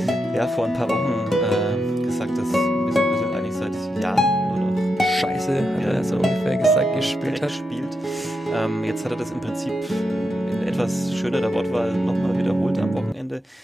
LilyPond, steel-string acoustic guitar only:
\new Staff \with { instrumentName = "Steel-string acoustic guitar" } { \clef bass \time 4/4 \key fis \dorian \tempo 4 = 73 << { r16 e'8 b4 fis'8 e'8 b4 fis'16~ | fis'16 cis'8 a4 a'8 cis'8 a4 a'16 | r16 gis'8 dis'4 gis'8 gis'8 dis'4 gis'16 | <fis a cis' a'>16 cis'8 a4 a'8 cis'8 a4~ a16 | } \\ { b,8 e8 fis,8 e8 b,8 e8 fis,8 e8 | fis,8 fis8 cis8 fis8 fis,8 fis8 cis8 fis8 | e8 cis'8 e8 cis'8 e8 cis'8 e8 cis'8 | fis,8 fis8 cis8 fis8 fis,8 fis8 cis8 gis,16 a,16 | } >> }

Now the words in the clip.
ja, vor ein paar Wochen äh, gesagt, dass Mesut Özil eigentlich seit Jahren nur noch Scheiße, hat ja, er so ungefähr noch, gesagt, noch, gespielt hat. Spielt. Ähm, jetzt hat er das im Prinzip in etwas schönerer Wortwahl nochmal wiederholt am Wochenende.